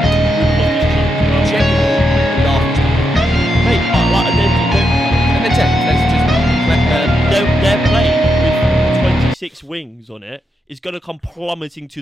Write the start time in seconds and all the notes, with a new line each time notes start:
0.03 D#1 C#3 G#3 C#4 D#4 G#4 D#5
0.23 C#4 D#4 G#4
0.42 D#1
0.62 C#4 D#4 G#4
0.81 D#1 C#3 G#3 C#4 D#4 G#4
1.20 D#1 G#3 C#4 D#4 G#4
1.40 C#4 D#4 G#4
1.59 D#1 C#5
1.78 C#4 D#4 G#4
1.98 D#1 G#3 C#4 D#4 G#4
2.17 C#4 D#4 G#4
2.36 D#1 C#3 G#3 C#4 D#4 G#4
2.75 D#1 G#3 C#4 D#4 G#4
2.94 C#4 D#4 G#4
3.14 D#1 A#2 F3 A#3 C#4 F4 F5
3.34 A#3 C#4 F4
3.54 D#1
3.73 A#3 C#4 F4
3.92 A#1 A#2 F3 A#3 C#4 F4 A#5
4.31 D#1 F3 A#3 C#4 F4
4.52 A#3 C#4 F4
4.72 D#1 G#5
4.90 A#3 C#4 F4
5.10 D#1 F3 A#3 C#4 F4
5.30 A#3 C#4 F4
5.49 D#1 A#2 F3 A#3 C#4 F4 F#5
5.88 D#1 F3 A#3 C#4 F4
6.08 A#3 C#4 F4
6.26 D#1 B2 F#3 B3 C#4 D#4 F5
6.46 B3 C#4 D#4
6.67 D#1
6.86 B3 C#4 D#4
7.05 D#1 B2 F#3 B3 C#4 D#4
7.35 D#5
7.44 D#1 F#3 B3 C#4 D#4
7.64 B3 C#4 D#4
7.85 D#1 D#5
8.03 B3 C#4 D#4
8.23 D#1 F#3 B3 C#4 D#4
8.42 B3 C#4 D#4
8.61 D#1 B2 F#3 B3 C#4 D#4
9.00 D#1 F#3 B3 C#4 D#4
9.19 B3 C#4 D#4